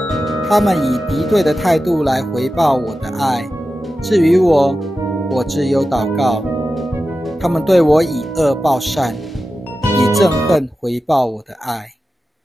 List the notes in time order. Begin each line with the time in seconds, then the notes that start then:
0.09 D#2 G#3 B3 D#4 B4 D#5 D#6, concert bass drum, snare
0.26 snare
0.43 snare
0.58 D#2, concert bass drum, snare
0.75 snare
0.92 snare
1.06 D#2 G3 D#4 A#4, concert bass drum, snare
1.56 D#2, concert bass drum, snare
1.90 A#4
2.04 G#2 D#4 B4, concert bass drum
2.20 B3 D#4 G#4
2.36 B3 D#4 G#4 C#5, snare
2.53 D#2 B3 D#5, concert bass drum
2.68 B3 D#4 G#4
2.84 B3 D#4 G#4, snare
3.00 G#2 C#4 C#5, concert bass drum
3.17 B3 D#4 G#4 B4
3.33 B3 D#4 G#4 C#5, snare
3.50 D#2 B3 C#5, concert bass drum
3.66 B3 D#4 G#4
3.82 B3 D#4 G#4 B4, snare
3.97 G2 A#3 A#4, concert bass drum
4.14 C#4 E4 A#4
4.30 C#4 E4 A#4 C#5, snare
4.47 G2 G4 A#4, concert bass drum
4.64 C#4 E4 A#4
4.79 C#4 E4 G4 A#4, snare
4.96 G2 D#4 A#4, concert bass drum
5.12 C#4 E4 A#4
5.29 C#4 E4 A#4, snare
5.45 G2 C#4, concert bass drum
5.60 C#4 E4 A#4
5.76 C#4 E4 A#4, snare
5.93 G#2 D#4 B4, concert bass drum
6.09 B3 D#4 G#4
6.25 B3 D#4 G#4, snare
6.31 C#5
6.43 D#2 B3 D#5, concert bass drum
6.59 B3 D#4 G#4
6.75 B3 D#4 G#4, snare
6.91 E2 C#5, concert bass drum
7.07 G#3 E4 G#4 B4
7.23 G#3 E4 G#4 C#5, snare
7.40 C#2 C#4 A#4, concert bass drum
7.55 A#3 D#4 G4
7.71 A#3 D#4 G4 A#4, snare
7.88 B1 D#4 B4, concert bass drum
8.05 G#3 D#4 G#4
8.20 G#3 D#4 G#4, snare
8.37 B1, concert bass drum
8.52 G#3 D#4 G#4
8.69 G#3 D#4 G#4, snare
8.86 B1, concert bass drum, snare
9.01 G#3 D#4 G#4
9.18 G#3 D#4 G#4
9.35 B1, concert bass drum, snare
9.51 G#3 D#4 G#4
9.67 G#3 D#4 G#4 A#4 A#5
9.83 G#2 B4 B5, concert bass drum, snare, crash
10.00 B3 D#4 G#4
10.15 B3 D#4 G#4 C#5 C#6, snare
10.31 D#2 B3 D#5 D#6, concert bass drum, snare
10.48 B3 D#4 G#4, snare